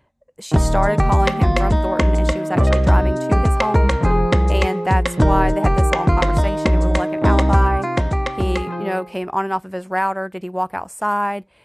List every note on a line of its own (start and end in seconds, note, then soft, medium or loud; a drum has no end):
0.52 0.86 D#1 loud
0.52 2.53 D#3 medium
0.52 2.53 A#3 medium
0.52 2.54 G4 medium
0.52 kick loud
0.52 shaker medium
0.56 0.96 D#4 medium
0.56 2.55 D#5 medium
0.83 shaker medium
0.98 1.08 F1 medium
0.98 1.44 G4 loud
0.98 shaker medium
1.12 kick medium
1.12 shaker medium
1.27 finger snap medium
1.27 cross-stick loud
1.41 1.73 G1 medium
1.41 1.72 F4 medium
1.41 kick medium
1.41 shaker soft
1.56 finger snap medium
1.56 cross-stick medium
1.56 shaker medium
1.70 2.55 D#4 medium
1.70 kick medium
1.70 shaker medium
1.99 2.31 A#1 medium
1.99 finger snap medium
1.99 kick medium
1.99 cross-stick medium
1.99 shaker medium
2.15 shaker medium
2.28 finger snap medium
2.28 cross-stick medium
2.28 shaker medium
2.55 3.11 C2 loud
2.55 3.99 C3 medium
2.55 4.00 C4 medium
2.55 4.01 G4 medium
2.55 shaker soft
2.60 2.66 D5 medium
2.67 4.05 D#5 medium
2.73 finger snap medium
2.73 cross-stick medium
2.73 shaker medium
2.87 3.33 D#4 medium
2.87 kick loud
2.87 shaker medium
3.16 shaker medium
3.31 3.41 A#1 medium
3.31 3.72 G4 medium
3.31 shaker medium
3.45 kick medium
3.45 shaker medium
3.60 finger snap medium
3.60 cross-stick loud
3.74 3.95 C2 medium
3.74 4.02 A#4 loud
3.74 kick medium
3.74 shaker soft
3.89 finger snap medium
3.89 cross-stick medium
3.89 shaker medium
4.01 4.24 F1 medium
4.01 5.16 F3 medium
4.01 5.17 F4 medium
4.01 4.11 G4 soft
4.01 4.88 G#4 medium
4.01 shaker medium
4.06 5.19 C5 medium
4.11 5.21 G#4 medium
4.32 4.64 C2 loud
4.32 finger snap medium
4.32 cross-stick medium
4.32 shaker medium
4.48 shaker medium
4.61 finger snap medium
4.61 cross-stick medium
4.61 shaker medium
4.91 kick medium
4.91 shaker soft
5.06 finger snap medium
5.06 cross-stick medium
5.06 shaker medium
5.17 5.52 D#1 loud
5.17 7.19 D#3 medium
5.17 7.19 D#4 medium
5.17 7.20 G4 medium
5.17 kick loud
5.17 shaker medium
5.22 5.66 D#4 medium
5.22 7.21 A#4 medium
5.49 shaker medium
5.64 5.74 F1 medium
5.64 6.08 G4 medium
5.64 shaker medium
5.78 kick medium
5.78 shaker medium
5.93 finger snap medium
5.93 cross-stick loud
6.07 6.39 G1 medium
6.07 6.38 F4 medium
6.07 kick medium
6.07 shaker soft
6.22 finger snap medium
6.22 cross-stick loud
6.22 shaker medium
6.36 7.24 D#4 medium
6.36 kick medium
6.36 shaker medium
6.65 6.97 A#1 medium
6.65 finger snap medium
6.65 kick medium
6.65 cross-stick medium
6.65 shaker medium
6.81 shaker medium
6.94 finger snap medium
6.94 cross-stick medium
6.94 shaker medium
7.21 7.77 C2 loud
7.21 8.65 C3 medium
7.21 8.66 C4 medium
7.21 8.67 D#4 medium
7.21 7.52 D#4 medium
7.21 shaker soft
7.26 8.68 G4 medium
7.39 finger snap medium
7.39 cross-stick medium
7.39 shaker medium
7.53 7.81 G4 loud
7.53 kick loud
7.53 shaker medium
7.82 7.98 F4 medium
7.82 shaker medium
7.97 8.07 A#1 medium
7.97 8.12 D#4 medium
7.97 finger snap medium
7.97 cross-stick medium
7.97 shaker medium
8.11 8.56 G4 loud
8.11 kick medium
8.11 shaker medium
8.26 finger snap medium
8.26 cross-stick loud
8.40 8.61 C2 medium
8.40 kick medium
8.40 shaker soft
8.55 9.10 G#4 medium
8.55 finger snap medium
8.55 cross-stick loud
8.55 shaker medium
8.67 9.82 F3 medium
8.67 9.83 F4 medium
8.67 9.84 G#4 medium
8.72 9.85 C5 medium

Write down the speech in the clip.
She started calling him from Thornton and she was actually driving to his home. And that's why they had this long conversation. It was like an alibi. He, you know, came on and off of his router. Did he walk outside?